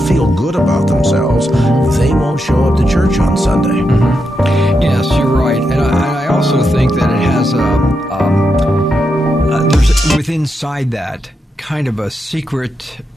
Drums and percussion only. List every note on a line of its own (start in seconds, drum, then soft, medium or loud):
2.12 maracas soft
2.35 maracas medium
2.48 maracas soft
2.59 maracas soft
2.83 maracas medium
2.96 maracas medium
3.06 maracas soft
3.31 maracas medium
3.43 maracas medium
3.54 maracas soft
3.78 maracas medium
3.91 maracas soft
4.01 maracas soft
4.24 maracas medium
4.39 maracas soft
4.49 maracas soft
4.73 maracas medium
4.86 maracas soft
4.97 maracas soft
5.20 maracas medium
5.34 maracas soft
5.46 maracas soft
5.68 maracas medium
5.81 maracas soft
5.91 maracas soft
6.16 maracas medium
6.29 maracas soft
6.40 maracas soft
6.64 maracas medium
6.77 maracas soft
6.88 maracas soft
7.11 maracas medium
7.25 maracas soft
7.36 maracas soft
7.58 maracas medium
7.72 maracas soft
7.84 maracas soft
8.06 maracas medium
8.20 maracas soft
8.30 maracas soft
8.54 maracas medium
8.67 maracas soft
8.77 maracas soft
9.02 maracas medium
9.15 maracas soft
9.26 maracas soft
9.49 maracas medium
9.63 maracas soft
9.73 kick loud
9.73 crash loud
9.73 maracas soft
9.86 closed hi-hat medium
9.97 open hi-hat loud
9.97 maracas loud
10.10 closed hi-hat medium
10.10 maracas medium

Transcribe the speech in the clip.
feel good about themselves, mm-hmm. they won't show up to church on Sunday. Mm-hmm. Yes, you're right. And I, and I, also think that it has a. Um, uh, there's within side that kind of a secret